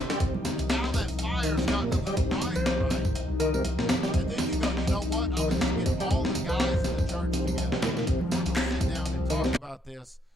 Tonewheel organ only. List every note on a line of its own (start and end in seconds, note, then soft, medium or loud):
0.10 0.19 G3 medium
0.20 0.34 C3 medium
0.94 1.01 C3 loud
1.43 1.56 D#3 medium
1.57 1.66 C3 loud
1.82 1.91 A#2 loud
1.92 2.00 C3 loud
2.07 2.16 G3 medium
2.17 2.31 C3 medium
2.91 2.98 C3 loud
3.40 3.53 D#3 medium
3.54 3.63 C3 loud
3.79 3.88 A#2 loud
3.89 3.96 C3 loud
4.03 4.12 G3 medium
4.13 4.27 C3 medium
4.87 4.95 C3 loud
5.37 5.50 D#3 medium
5.51 5.60 C3 loud
5.76 5.85 A#2 loud
5.86 5.93 C3 loud
6.00 6.09 G3 medium
6.11 6.24 C3 medium
6.84 6.92 C3 loud
7.33 7.46 C3 medium
7.47 7.57 C3 loud
7.72 7.81 C3 medium
7.82 7.90 A#2 medium
7.97 8.06 A#2 medium
8.07 8.21 C3 medium
8.81 8.88 C3 medium
9.30 9.43 D#3 medium
9.44 9.53 C3 loud